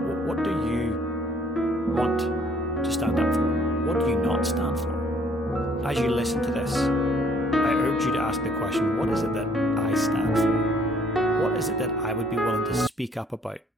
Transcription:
0.00 1.87 D#2 soft
0.00 2.02 A#3 medium
0.00 2.01 B3 medium
0.00 0.41 C#4 medium
0.00 2.02 A#4 soft
0.00 1.91 C#5 soft
0.00 2.01 F#5 soft
0.00 1.96 D#6 soft
0.38 1.57 D#4 medium
1.56 1.97 E4 medium
1.87 3.05 D#2 soft
1.87 3.08 B4 soft
1.87 3.11 C#5 soft
1.94 2.78 F#4 medium
1.94 3.12 G#5 soft
1.94 3.14 D#6 soft
2.76 3.18 C#4 medium
3.06 4.23 D#2 soft
3.06 4.25 B4 soft
3.12 4.28 C#5 soft
3.12 4.30 G#5 soft
3.16 3.97 D#4 medium
3.16 4.32 D#6 soft
3.95 4.36 A#3 medium
4.25 5.48 D#2 soft
4.25 5.47 B4 soft
4.30 5.49 C#5 soft
4.30 5.52 G#5 soft
4.34 5.57 B3 medium
4.34 5.53 D#6 soft
5.46 6.64 C#2 soft
5.46 6.66 B4 soft
5.50 6.68 C#5 soft
5.50 6.70 F#5 soft
5.55 6.71 E6 soft
5.96 6.36 A#3 medium
6.36 6.75 B3 medium
6.65 9.05 C#2 medium
6.65 9.06 B4 soft
6.65 9.07 C#5 soft
6.72 7.54 C#4 medium
6.72 9.08 F#5 soft
6.72 9.10 E6 soft
7.53 8.74 D#4 loud
8.74 9.14 E4 medium
9.02 10.23 A1 medium
9.02 10.25 A4 soft
9.08 10.28 C#5 soft
9.08 10.29 G#5 soft
9.13 10.30 E6 soft
9.55 9.95 C#4 medium
9.93 10.34 D#4 medium
10.24 12.71 A1 medium
10.24 12.71 A4 soft
10.30 12.74 C#5 soft
10.30 12.75 G#5 soft
10.34 11.16 E4 medium
10.34 12.76 E6 soft
11.16 12.39 F#4 loud
12.37 12.80 G#4 medium
12.71 12.87 B1 medium
12.71 12.87 A4 soft
12.75 12.87 C#5 soft
12.75 12.87 F#5 soft
12.80 12.87 D#6 soft

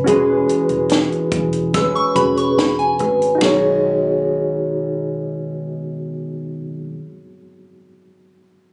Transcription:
0.04 0.41 E1 loud
0.04 1.74 E3 medium
0.04 1.74 G#3 medium
0.04 2.10 C#4 medium
0.04 2.11 F#4 medium
0.04 2.12 G#4 medium
0.04 closed hi-hat medium
0.09 1.74 C#4 medium
0.09 1.75 G#4 medium
0.09 2.13 B4 medium
0.09 1.76 B4 medium
0.49 closed hi-hat medium
0.69 1.03 E1 medium
0.69 closed hi-hat soft
0.89 snare loud
0.89 closed hi-hat medium
1.12 closed hi-hat soft
1.32 1.82 E1 medium
1.32 kick medium
1.32 closed hi-hat medium
1.53 closed hi-hat soft
1.74 3.43 G#3 medium
1.74 3.00 C#4 medium
1.74 3.00 G#4 medium
1.74 2.98 B4 medium
1.74 1.94 E6 medium
1.74 kick medium
1.74 snare soft
1.74 closed hi-hat medium
1.95 2.15 C#6 medium
1.95 closed hi-hat soft
2.15 2.49 E1 medium
2.15 3.41 C#4 soft
2.15 3.37 F#4 soft
2.15 3.41 G#4 soft
2.15 3.42 B4 medium
2.15 2.36 B5 medium
2.15 kick medium
2.15 closed hi-hat medium
2.37 2.57 C#6 medium
2.37 closed hi-hat soft
2.57 3.00 E1 medium
2.57 2.78 B5 medium
2.57 snare loud
2.57 closed hi-hat medium
2.79 3.38 G#5 medium
2.79 closed hi-hat soft
2.99 3.33 G#1 medium
2.99 3.42 C#4 soft
2.99 3.42 G#4 soft
2.99 3.41 B4 medium
2.99 closed hi-hat medium
3.22 closed hi-hat soft
3.35 6.88 B2 medium
3.35 6.54 D#4 medium
3.35 6.57 F#4 medium
3.41 6.61 B1 medium
3.41 6.92 D#3 medium
3.41 6.94 G#3 medium
3.41 6.61 G#4 medium
3.41 snare medium
3.41 ride bell medium
3.45 6.96 D#4 medium
3.45 6.98 F#4 medium
3.45 6.64 C#5 medium

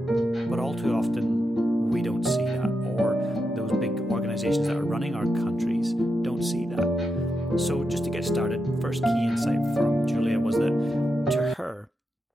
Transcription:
0.00 0.14 C3 soft
0.00 0.15 G#3 soft
0.00 0.15 C4 soft
0.00 0.14 F4 soft
0.00 0.11 G#4 medium
0.00 0.15 C5 medium
0.08 2.20 A#2 soft
0.08 1.88 A#4 medium
0.46 1.05 F3 soft
0.83 1.16 A#3 soft
0.83 1.16 D4 soft
0.83 1.16 F4 soft
1.20 1.54 A#3 soft
1.56 1.87 A#3 soft
1.56 1.88 D4 soft
1.56 1.88 F4 soft
1.91 2.26 F3 soft
2.25 4.41 C3 medium
2.25 2.97 D#5 medium
2.63 2.97 G3 soft
2.98 3.31 G3 soft
2.98 3.31 C4 soft
2.98 3.31 D#4 soft
2.98 3.71 D5 medium
3.36 3.70 C4 soft
3.70 4.05 G3 soft
3.70 4.05 C4 soft
3.70 4.05 D#4 soft
3.70 4.45 C5 medium
4.09 4.46 G3 soft
4.45 6.72 D3 soft
4.45 6.36 A#4 medium
4.82 5.20 F3 soft
5.21 5.55 F3 soft
5.21 5.55 A#3 soft
5.21 5.56 F4 soft
5.60 5.97 A#3 soft
5.99 6.33 F3 soft
5.99 6.33 A#3 soft
5.99 6.34 F4 soft
6.37 6.76 F3 soft
6.77 9.01 F2 soft
6.77 7.53 D5 medium
7.15 7.75 C3 soft
7.50 7.85 F3 soft
7.50 7.85 G#3 soft
7.50 7.86 F4 soft
7.50 8.26 C5 medium
7.89 8.24 F3 soft
8.26 8.61 F3 soft
8.26 8.62 G#3 soft
8.26 8.62 F4 soft
8.26 9.04 G#4 medium
8.65 9.04 C3 soft
9.03 11.21 A#2 soft
9.03 9.77 F5 medium
9.42 9.76 D3 soft
9.76 10.10 D3 soft
9.76 10.10 A#3 soft
9.76 10.11 F4 soft
9.76 10.49 D5 medium
10.17 10.53 A#3 soft
10.53 10.86 D3 soft
10.53 10.86 A#3 soft
10.53 10.87 F4 soft
10.53 11.27 A#4 medium
10.92 11.28 D3 soft
11.27 11.54 C3 medium
11.27 11.54 D#5 medium

